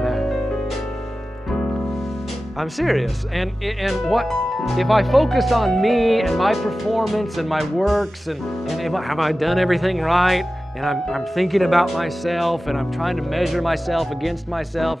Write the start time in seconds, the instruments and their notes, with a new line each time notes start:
Already playing: upright bass G#1, grand piano A3 C4 D#4 F#4 D#5
0.13 grand piano C#5
0.31 grand piano C5
0.51 grand piano G#4
0.70 grand piano A4, snare, hi-hat pedal
1.46 upright bass C#2, grand piano F#3 B3 E4, brush sweep
1.51 grand piano G#4
2.27 snare, hi-hat pedal
2.53 upright bass E2
2.80 upright bass C2
3.07 upright bass G#1, brush sweep, snare
3.87 grand piano B4, snare, hi-hat pedal
4.04 grand piano E5
4.17 grand piano G#5
4.30 grand piano B5
4.41 muted upright bass stroke
4.52 grand piano A5
4.59 grand piano F#3 B3
4.65 upright bass B1, grand piano E4, brush sweep, snare
4.70 grand piano A4 G#5
4.91 grand piano B4
5.09 grand piano D5
5.31 grand piano F#5
5.47 grand piano E5, snare, hi-hat pedal
5.65 grand piano F#5
5.72 upright bass D2
5.78 grand piano E5
5.89 grand piano D5
5.98 upright bass F2
6.09 grand piano C#5
6.19 grand piano F#3
6.23 upright bass E2, grand piano B3 E4, snare
6.30 grand piano G#4 B4
6.50 grand piano G#4, snare
6.79 high tom
7.06 hi-hat pedal, mid tom
7.34 mid tom
7.60 muted upright bass stroke, mid tom
7.87 upright bass E2, brush sweep, kick, snare, ride
8.39 grand piano F#3 B3 E4
8.44 grand piano G#4
8.66 grand piano E5, snare, hi-hat pedal
9.21 snare
9.46 upright bass B1, grand piano D#5 G#5, brush sweep
10.23 grand piano G5 G#5
10.28 snare, hi-hat pedal
10.81 grand piano F#5, muted upright bass stroke
11.05 upright bass E2, grand piano G#4 E5, brush sweep
11.59 grand piano F#3 B3 E4 G#4 C#5
11.64 grand piano G#4
11.87 snare, hi-hat pedal
12.40 snare
12.65 upright bass B1, grand piano B3 D4 F#4, brush sweep
13.06 grand piano B4
13.26 grand piano C#5
13.45 grand piano D5, snare, hi-hat pedal
13.67 grand piano E5
13.86 grand piano F#5
13.98 upright bass A#1, snare
14.06 grand piano G#5
14.24 upright bass A1, brush sweep, snare
14.78 grand piano F#3 B3 E4 A4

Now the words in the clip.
now. I'm serious. And, and what if I focus on me and my performance and my works and, and if, have I done everything right and I'm, I'm thinking about myself and I'm trying to measure myself against myself